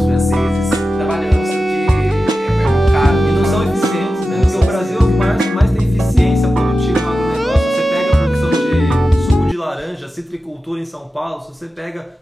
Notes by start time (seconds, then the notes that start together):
Already playing: E1 G3 D4 E4 B4 F#5
0.16 closed hi-hat
0.32 G3 D4 E4 F#4 B4, closed hi-hat
0.55 closed hi-hat
0.71 G3 D4 F#4 G4 B4, snare, closed hi-hat
0.93 closed hi-hat
1.11 F#4, muted clean electric guitar stroke, closed hi-hat
1.31 muted clean electric guitar stroke, kick, closed hi-hat
1.49 muted clean electric guitar stroke, closed hi-hat
1.88 G1 G3 D4 F#4 C#5, kick, closed hi-hat
2.09 A4, muted clean electric guitar stroke, closed hi-hat
2.27 muted clean electric guitar stroke, snare, closed hi-hat
2.48 A1, muted clean electric guitar stroke
2.65 F1 G3 D4 F#4 G4 B4, closed hi-hat
2.87 muted clean electric guitar stroke, kick, closed hi-hat
3.02 F#1 F#3 G3 C#4 E4, kick, closed hi-hat
3.07 G4
3.13 A#4
3.27 closed hi-hat
3.43 A#3 E4 G4 C#5, closed hi-hat
3.66 G4, closed hi-hat
3.82 A#3 E4 G4 C#5, snare, closed hi-hat
4.22 F#4, muted clean electric guitar stroke, closed hi-hat
4.42 muted clean electric guitar stroke, kick, closed hi-hat
4.61 A#3 E4 F#4 G4 C#5, kick, closed hi-hat
4.82 closed hi-hat
4.99 A#1 G3 C#4 E4 F#4 A#4, muted clean electric guitar stroke, kick, closed hi-hat
5.21 A#3 E4 G4 C#5, closed hi-hat
5.39 A#3 E4 G4 C#5, snare, closed hi-hat
5.61 B1, kick
5.78 A#1, muted clean electric guitar stroke, closed hi-hat
5.99 A#3 E4 G4 C#5, closed hi-hat
6.15 B1 A3 B3 D4 F#5, kick, closed hi-hat
6.20 A4
6.56 B3 F#4 G4 A4 D5, closed hi-hat
6.78 closed hi-hat
6.95 B3 F#4 A4 D5, snare, closed hi-hat
7.34 C#5, muted clean electric guitar stroke, closed hi-hat
7.55 muted clean electric guitar stroke, kick, closed hi-hat
7.73 muted clean electric guitar stroke, closed hi-hat
7.95 closed hi-hat
8.12 D2 B3 F#4 A4 E5, kick, closed hi-hat
8.27 B4
8.33 muted clean electric guitar stroke, closed hi-hat
8.51 B3 C#4 D4 F#4 A4, muted clean electric guitar stroke, snare, closed hi-hat
8.72 E2, muted clean electric guitar stroke
8.79 A4
8.90 F1 B3 F#4 A4 D5, closed hi-hat
9.12 muted clean electric guitar stroke, kick, closed hi-hat
9.27 F#1 A3 C#4 E4 F#4, kick, closed hi-hat
9.32 A4 G#5